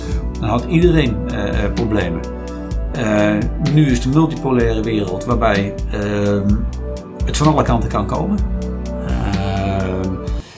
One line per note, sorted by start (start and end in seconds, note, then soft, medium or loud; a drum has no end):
0.00 2.68 F#3 medium
0.00 2.68 A3 medium
0.00 6.45 B3 medium
0.00 2.68 D4 medium
0.00 6.45 D4 medium
0.00 0.80 A4 medium
0.00 0.80 B4 medium
0.00 4.56 E5 medium
0.11 0.79 B1 loud
0.11 kick loud
0.11 closed hi-hat medium
0.35 closed hi-hat medium
0.59 closed hi-hat medium
0.82 1.50 B1 loud
0.82 2.69 B4 medium
0.82 2.69 C#5 medium
0.82 kick loud
0.82 closed hi-hat medium
1.06 closed hi-hat medium
1.30 closed hi-hat medium
1.53 2.67 B1 loud
1.53 kick medium
1.53 open hi-hat soft
1.77 snare loud
1.77 closed hi-hat medium
2.01 closed hi-hat medium
2.24 closed hi-hat medium
2.48 closed hi-hat medium
2.71 3.39 E1 loud
2.71 6.45 E3 medium
2.71 6.45 G3 medium
2.71 6.45 E4 medium
2.71 6.45 G4 medium
2.71 6.45 D5 medium
2.71 kick loud
2.71 closed hi-hat medium
2.95 closed hi-hat medium
3.19 closed hi-hat medium
3.42 3.88 E1 loud
3.42 kick medium
3.42 closed hi-hat medium
3.66 snare loud
3.66 closed hi-hat medium
3.89 4.57 E1 loud
3.89 kick loud
3.89 closed hi-hat medium
4.13 closed hi-hat medium
4.37 closed hi-hat medium
4.60 5.28 E1 loud
4.60 6.47 D5 medium
4.60 kick loud
4.60 closed hi-hat medium
4.84 closed hi-hat medium
5.08 closed hi-hat medium
5.31 5.77 E1 loud
5.31 kick medium
5.31 closed hi-hat medium
5.55 snare loud
5.55 closed hi-hat medium
5.78 6.46 E1 loud
5.78 kick medium
5.78 closed hi-hat medium
6.02 closed hi-hat medium
6.26 closed hi-hat medium
6.49 6.95 B1 loud
6.49 10.24 F#3 medium
6.49 10.24 A3 medium
6.49 10.40 B3 medium
6.49 10.40 D4 medium
6.49 10.24 D4 medium
6.49 10.24 A4 medium
6.49 8.37 B4 medium
6.49 10.40 D5 medium
6.49 kick loud
6.49 closed hi-hat medium
6.73 closed hi-hat medium
6.97 closed hi-hat medium
7.20 7.66 B1 loud
7.20 kick medium
7.20 closed hi-hat medium
7.44 snare loud
7.44 closed hi-hat medium
7.67 8.35 B1 loud
7.67 kick medium
7.67 closed hi-hat medium
7.91 closed hi-hat medium
8.15 closed hi-hat medium
8.38 9.06 B1 loud
8.38 10.25 A4 medium
8.38 kick loud
8.38 closed hi-hat medium
8.62 closed hi-hat medium
8.86 closed hi-hat medium
9.09 10.23 B1 loud
9.09 kick medium
9.09 open hi-hat soft
9.33 snare loud
9.33 closed hi-hat medium
9.56 closed hi-hat medium
9.80 closed hi-hat medium
10.04 closed hi-hat medium
10.27 10.40 E1 loud
10.27 10.40 E3 medium
10.27 10.40 G3 medium
10.27 10.40 E4 medium
10.27 10.40 G4 medium
10.27 10.40 D5 medium
10.27 kick loud
10.27 closed hi-hat medium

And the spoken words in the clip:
Dan had iedereen eh, problemen. nu is de multipolaire wereld waarbij ehm, het van alle kanten kan komen. Ehm,